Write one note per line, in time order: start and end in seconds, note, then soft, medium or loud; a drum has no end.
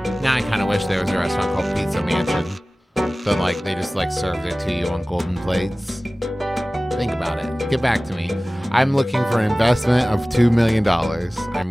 0.00 0.35 A1 medium
0.00 0.19 A2 medium
0.00 0.19 C3 medium
0.00 0.16 F#3 loud
0.00 0.16 F#4 medium
0.00 0.16 F#5 medium
0.05 cowbell medium
0.05 high conga soft
0.05 low conga medium
0.05 long guiro medium
0.05 claves medium
0.05 maracas medium
0.22 0.51 A3 medium
0.22 0.51 A4 medium
0.22 0.51 C5 medium
0.22 high conga soft
0.22 maracas soft
0.38 1.19 G1 medium
0.38 0.48 D3 medium
0.38 cowbell medium
0.38 high conga medium
0.38 short guiro medium
0.38 maracas medium
0.56 0.91 B2 medium
0.56 0.90 D3 medium
0.56 0.90 F#3 medium
0.56 0.71 G3 medium
0.56 0.71 G4 medium
0.56 0.71 G5 loud
0.56 high conga medium
0.56 short guiro medium
0.56 claves medium
0.56 maracas soft
0.73 1.01 G3 medium
0.73 1.02 G4 medium
0.73 1.02 G5 medium
0.73 cowbell loud
0.73 high conga soft
0.73 long guiro medium
0.73 maracas medium
0.91 1.56 B2 medium
0.91 1.25 D3 medium
0.91 1.25 G3 loud
0.91 high conga soft
0.91 maracas soft
1.07 1.22 B3 medium
1.07 1.23 B4 medium
1.07 1.23 D5 medium
1.07 cowbell medium
1.07 high conga loud
1.07 short guiro medium
1.07 claves medium
1.07 maracas medium
1.24 1.73 D2 medium
1.24 1.59 D3 medium
1.24 1.53 G3 loud
1.24 1.58 G3 loud
1.24 1.57 B3 loud
1.24 1.53 G4 loud
1.24 1.54 G5 loud
1.24 high conga soft
1.24 short guiro medium
1.24 maracas soft
1.42 cowbell loud
1.42 high conga soft
1.42 long guiro medium
1.42 maracas medium
1.59 2.08 B2 medium
1.59 2.08 D3 medium
1.59 1.94 G3 loud
1.59 1.87 B3 medium
1.59 1.87 B4 medium
1.59 1.88 D5 medium
1.59 high conga soft
1.59 claves medium
1.59 maracas soft
1.76 2.08 D2 medium
1.76 cowbell medium
1.76 high conga soft
1.76 short guiro medium
1.76 maracas medium
1.93 2.10 A2 medium
1.93 2.10 C3 medium
1.93 2.09 F#3 medium
1.93 2.08 A3 medium
1.93 2.08 A4 medium
1.93 2.08 C5 medium
1.93 high conga medium
1.93 short guiro medium
1.93 maracas soft
2.10 2.23 D2 loud
2.10 2.19 C3 medium
2.10 2.19 D3 loud
2.10 2.19 F#3 loud
2.10 2.22 D4 medium
2.10 2.22 F#4 medium
2.10 2.22 A4 medium
2.10 cowbell loud
2.10 high conga loud
2.10 long guiro loud
2.10 claves loud
2.10 maracas loud
2.27 2.40 D2 medium
2.27 2.36 C3 loud
2.27 2.36 D3 loud
2.27 2.36 F#3 loud
2.27 2.40 D4 loud
2.27 2.39 F#4 loud
2.27 2.40 A4 loud
2.27 cowbell loud
2.27 high conga loud
2.27 long guiro medium
2.27 claves loud
2.27 maracas loud
2.96 3.09 D2 loud
2.96 3.05 C3 loud
2.96 3.04 D3 loud
2.96 3.05 F#3 loud
2.96 3.08 D4 loud
2.96 3.08 F#4 loud
2.96 3.08 A4 loud
2.96 cowbell loud
2.96 high conga loud
2.96 long guiro loud
2.96 claves loud
2.96 maracas loud
3.30 3.44 D2 medium
3.30 3.40 C3 loud
3.30 3.40 D3 medium
3.30 3.40 F#3 medium
3.30 3.42 D4 loud
3.30 3.42 F#4 loud
3.30 3.42 A4 loud
3.30 cowbell loud
3.30 high conga loud
3.30 long guiro loud
3.30 claves loud
3.30 maracas loud
3.47 3.97 D3 soft
3.47 3.97 G3 soft
3.47 3.98 B3 soft
3.47 cowbell loud
3.47 high conga soft
3.47 maracas medium
3.65 3.81 G4 medium
3.65 3.81 B4 medium
3.65 3.81 D5 medium
3.65 3.82 G5 medium
3.65 high conga soft
3.65 maracas soft
3.82 3.99 D4 soft
3.82 3.99 G4 soft
3.82 3.99 B4 soft
3.82 3.99 D5 medium
3.82 cowbell medium
3.82 high conga medium
3.82 claves medium
3.82 maracas medium
3.99 4.47 D2 medium
3.99 4.32 F#4 medium
3.99 4.32 F#5 loud
3.99 high conga soft
3.99 maracas soft
4.17 cowbell medium
4.17 high conga soft
4.17 maracas medium
4.34 4.51 E4 medium
4.34 4.51 E5 medium
4.34 high conga soft
4.34 claves medium
4.34 maracas soft
4.50 5.31 D2 medium
4.50 4.99 D4 medium
4.50 4.83 G4 medium
4.50 4.99 B4 medium
4.50 4.99 D5 medium
4.50 cowbell medium
4.50 high conga soft
4.50 maracas medium
4.68 high conga medium
4.68 maracas soft
4.84 cowbell loud
4.84 high conga soft
4.84 claves medium
4.84 maracas medium
5.03 high conga soft
5.03 maracas soft
5.19 cowbell medium
5.19 high conga loud
5.19 maracas medium
5.36 5.84 A1 medium
5.36 5.59 E3 medium
5.36 5.60 F#3 medium
5.36 5.60 C4 medium
5.36 cowbell medium
5.36 maracas soft
5.54 cowbell loud
5.54 high conga soft
5.54 low conga medium
5.54 claves medium
5.54 maracas medium
5.71 high conga soft
5.71 low conga medium
5.71 maracas soft
5.88 6.68 G1 medium
5.88 cowbell medium
5.88 high conga medium
5.88 maracas medium
6.05 high conga medium
6.05 claves medium
6.05 maracas soft
6.22 6.89 D3 soft
6.22 6.90 G3 soft
6.22 6.90 B3 medium
6.22 cowbell loud
6.22 high conga soft
6.22 maracas medium
6.40 6.56 G4 medium
6.40 6.55 B4 medium
6.40 6.55 D5 medium
6.40 6.57 G5 loud
6.40 high conga soft
6.40 maracas soft
6.52 6.55 C#5 soft
6.57 6.74 D4 soft
6.57 6.74 G4 soft
6.57 6.74 B4 soft
6.57 6.74 D5 medium
6.57 cowbell medium
6.57 high conga medium
6.57 claves medium
6.57 maracas medium
6.74 7.22 D2 loud
6.74 7.07 F#4 medium
6.74 7.06 F#5 loud
6.74 high conga soft
6.74 maracas soft
6.91 7.07 D3 soft
6.91 7.07 G3 soft
6.91 7.07 B3 soft
6.91 cowbell loud
6.91 high conga soft
6.91 maracas medium
7.08 7.25 E4 medium
7.08 7.25 E5 medium
7.08 high conga soft
7.08 claves medium
7.08 maracas soft
7.25 8.06 D2 medium
7.25 7.74 D4 medium
7.25 7.59 G4 medium
7.25 7.74 B4 medium
7.25 7.74 D5 medium
7.25 cowbell medium
7.25 high conga soft
7.25 maracas medium
7.43 high conga medium
7.43 maracas soft
7.60 8.44 E3 medium
7.60 8.44 F#3 soft
7.60 8.45 C4 medium
7.60 cowbell loud
7.60 claves medium
7.60 maracas medium
7.77 high conga soft
7.77 maracas soft
7.95 cowbell medium
7.95 high conga loud
7.95 maracas medium
8.12 8.60 F#2 loud
8.12 cowbell medium
8.12 maracas soft
8.29 cowbell medium
8.29 high conga soft
8.29 low conga medium
8.29 claves medium
8.29 maracas medium
8.46 8.61 E3 soft
8.46 8.61 F#3 soft
8.46 8.62 C4 medium
8.46 high conga soft
8.46 maracas soft
8.63 9.43 G2 medium
8.63 cowbell medium
8.63 high conga medium
8.63 maracas medium
8.80 high conga medium
8.80 claves medium
8.80 maracas soft
8.98 cowbell loud
8.98 high conga soft
8.98 maracas medium
9.14 9.99 D3 medium
9.14 9.99 G3 medium
9.14 9.99 B3 medium
9.14 9.31 B4 medium
9.14 9.31 D5 loud
9.14 9.32 G5 medium
9.14 9.31 B5 loud
9.14 high conga soft
9.14 maracas soft
9.32 9.49 F#4 medium
9.32 9.49 F#5 medium
9.32 cowbell medium
9.32 high conga loud
9.32 claves medium
9.32 maracas medium
9.48 9.97 D2 medium
9.48 9.82 A4 medium
9.48 9.81 A5 loud
9.48 high conga soft
9.48 maracas soft
9.65 cowbell loud
9.65 high conga soft
9.65 maracas medium
9.83 10.00 G4 medium
9.83 10.00 B4 medium
9.83 10.01 D5 medium
9.83 10.00 G5 medium
9.83 high conga soft
9.83 claves medium
9.83 maracas soft
10.00 10.80 D2 medium
10.00 10.16 D3 soft
10.00 10.16 G3 soft
10.00 10.16 B3 medium
10.00 10.49 F#4 medium
10.00 10.48 F#5 medium
10.00 cowbell medium
10.00 high conga soft
10.00 maracas medium
10.18 high conga medium
10.18 maracas soft
10.35 11.63 E3 soft
10.35 11.63 F#3 soft
10.35 11.63 C4 medium
10.35 cowbell loud
10.35 high conga soft
10.35 claves medium
10.35 maracas medium
10.52 high conga soft
10.52 maracas soft
10.68 cowbell medium
10.68 high conga loud
10.68 maracas medium
10.85 11.33 A1 medium
10.85 cowbell medium
10.85 maracas soft
11.02 cowbell loud
11.02 high conga soft
11.02 low conga medium
11.02 claves medium
11.02 maracas medium
11.21 high conga soft
11.21 maracas soft
11.36 11.63 G1 medium
11.36 11.54 B4 medium
11.36 11.54 B5 medium
11.36 cowbell medium
11.36 high conga medium
11.36 maracas medium
11.54 11.63 A4 medium
11.54 11.63 D5 medium
11.54 11.63 F#5 medium
11.54 11.63 A5 medium
11.54 high conga medium
11.54 claves medium
11.54 maracas soft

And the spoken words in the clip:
now I kind of wish there was a restaurant called Pizza Mansion that like they just like served it to you on golden plates. Think about it. Get back to me. I'm looking for an investment of two million dollars. I'm